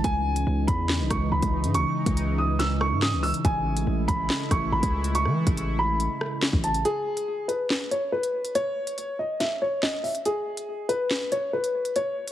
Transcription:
Already playing: C#3 G#3
0.04 C#2 E3 D#4 G#5, kick, closed hi-hat
0.36 closed hi-hat
0.47 C#2
0.67 E2 B5, kick, closed hi-hat
0.89 snare, clap
1.00 B1
1.10 C#2 C#6, kick, cross-stick, closed hi-hat
1.32 C#2 B5
1.42 C#2, kick, closed hi-hat
1.64 G#2, closed hi-hat
1.74 C#2 C#6, closed hi-hat
2.06 C#2, kick, closed hi-hat
2.17 closed hi-hat
2.38 D#6
2.59 E6, snare, closed hi-hat
2.81 C#6, cross-stick
2.92 G#2
3.02 D#6, snare, clap
3.13 C#2
3.23 E6, open hi-hat
3.34 closed hi-hat
3.44 A1 G#3 A3 E4 G#5, kick, closed hi-hat
3.77 closed hi-hat
3.87 A1
4.08 A1 B5, kick, closed hi-hat
4.30 snare, clap
4.51 A1 C#6, kick, cross-stick, closed hi-hat
4.72 G#1 B5
4.83 C#2, kick, closed hi-hat
5.04 closed hi-hat
5.15 C#6, closed hi-hat
5.25 E3, cross-stick
5.47 A1, kick, closed hi-hat
5.57 closed hi-hat
5.79 B5
6.00 closed hi-hat
6.21 cross-stick
6.42 snare, clap
6.53 A1, kick
6.64 A5, closed hi-hat
6.74 closed hi-hat
6.85 G#4, closed hi-hat
7.17 closed hi-hat
7.48 B4, closed hi-hat
7.70 snare, clap
7.91 C#5, closed hi-hat
8.12 B4
8.23 closed hi-hat
8.45 closed hi-hat
8.55 C#5, closed hi-hat
8.87 closed hi-hat
8.98 closed hi-hat
9.19 D#5
9.40 E5, snare, closed hi-hat
9.62 C#5
9.83 D#5, snare, clap
10.04 E5, open hi-hat
10.15 closed hi-hat
10.25 G#4, closed hi-hat
10.57 closed hi-hat
10.89 B4, closed hi-hat
11.11 snare, clap
11.32 C#5, closed hi-hat
11.53 B4
11.64 closed hi-hat
11.85 closed hi-hat
11.96 C#5, closed hi-hat
12.28 closed hi-hat

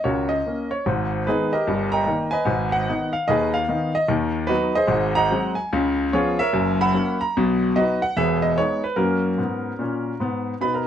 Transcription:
0.04 C#2 C#3 F#4 A#4 C#5
0.29 D#5
0.46 A#3 C#4
0.71 C#5
0.86 G#1 G#2
1.27 D#3 G#3 B3 D#4 G#4 B4
1.53 G4 A#4 D#5
1.67 G1 G2
1.92 D#5 G5 A#5
2.06 D#3 A#3 D#4
2.31 B4 D#5 G#5
2.45 G#1 G#2
2.72 F#5
2.89 D#3 B3 D#4
3.13 F5
3.28 D#2 D#3 G#4 B4 D#5
3.54 F5
3.68 D#3 B3 D#4
3.95 D#5
4.08 D#2 D#3
4.47 F#3 B3 D#4 F#4 B4
4.75 G#4 C5 D#5
4.87 G#1 G#2
5.15 D#5 F#5 A#5
5.31 F#3 G#3 C4
5.55 G#5
5.73 C#2 C#3
6.13 F3 B3 C#4 F4 G#4 C#5
6.39 A#4 C#5 E5
6.53 F#1 F#2
6.81 E5 F#5 B5
6.94 F#3 A#3 C#4
7.21 A#5
7.37 B1 B2
7.76 F#3 B3 D#4 F#4 B4 D#5
8.02 F#5
8.17 E1 E2 G#4 B4 E5
8.42 D#5
8.58 G#3 B3 D#4 C#5
8.84 B4
8.96 F#2 A#3 C#4 F#4 A#4
9.38 G#2 B3
9.79 A#2 C#4
10.20 G#2 B3
10.61 B2 D#4 B4 B5
10.74 A#4 A#5

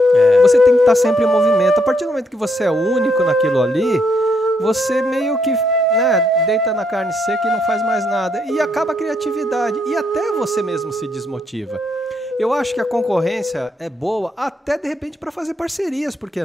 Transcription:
Already playing: B4
1.05 D5
2.43 C5
3.82 A4
4.74 C5
5.21 E5
6.74 F5
8.49 G#4
11.67 C5
12.31 B4

